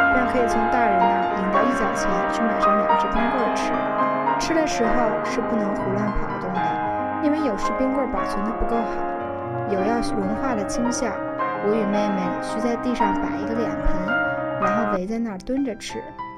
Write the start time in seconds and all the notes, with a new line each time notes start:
Already playing: C#2 F5 F6
0.11 G#3
0.24 A#3
0.38 F4
0.51 G#4
0.64 F4
0.77 A#3
0.90 F4
1.01 G#4 A#4 A#5
1.17 A#3
1.30 G#3
1.44 G#2
1.54 C#2 C#5 C#6
1.70 G3
1.83 A#3
1.97 D#4
2.10 G4
2.24 D#4
2.37 A#3
2.51 D#4
2.63 G4 D#5 D#6
2.77 A#3
2.89 G3 A#4 A#5
3.04 C#3
3.16 C2 G#4 G#5
3.32 G#3
3.45 C4
3.58 D#4
3.72 C4
3.86 G#3
3.98 C3 C5 C6
4.15 G#3
4.26 C#2 A#4 A#5
4.42 F3
4.57 A#3
4.71 C#4
4.83 D#1 D#2 D#4 D#5
5.00 D#3
5.14 G#3
5.28 C4
5.43 G#3
5.58 D#3
5.72 C3
5.86 D#3
6.00 D#2
6.14 D#3
6.28 G3
6.42 A#3
6.55 G#2 G#4 G#5
6.71 D#3
6.85 G#3
6.98 C4
7.11 D#4
7.24 C4
7.38 G#3
7.51 D#3
7.63 G#3 C5 C6
7.78 C4
7.92 D#4
8.05 C4
8.17 G#2 C#5 C#6
8.33 G#3
8.48 F3
8.61 A#3
8.72 C#4 G#4 G#5
8.88 F4
9.02 C#4
9.15 A#3
9.28 C#4
9.42 F4
9.54 C#4
9.67 A#3
9.78 G2 G4 G5
9.95 C#3
10.08 D#3
10.22 C#4
10.34 D#4
10.47 C#4
10.61 D#4
10.74 C#4
10.85 D#4 A#4 A#5
11.01 C#4
11.14 D#4
11.28 C#4
11.39 G#2 C5 C6
11.55 G#3
11.68 D#3
11.81 C4
11.93 D#4 G#4 G#5
12.08 C4
12.22 D#4
12.35 C4
12.48 D#4
12.62 C4
12.75 D#4
12.88 C4
13.00 G2 A#4 A#5
13.16 C#3
13.29 D#3
13.42 C#4
13.56 D#4
13.70 C#4
13.84 D#4
13.97 C#4
14.08 D#4 F5 F6
14.24 C#4
14.37 D#4
14.51 C#4
14.62 G#2 D#5 D#6
14.77 G#3
14.91 D#3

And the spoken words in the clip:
便可以从大人那儿领到一角钱去买上两只冰棍儿吃。吃的时候是不能胡乱跑动的，因为有时冰棍儿保存的不够好。有要融化的倾向，我与妹妹需在地上摆一个脸盆，然后围在那儿蹲着吃。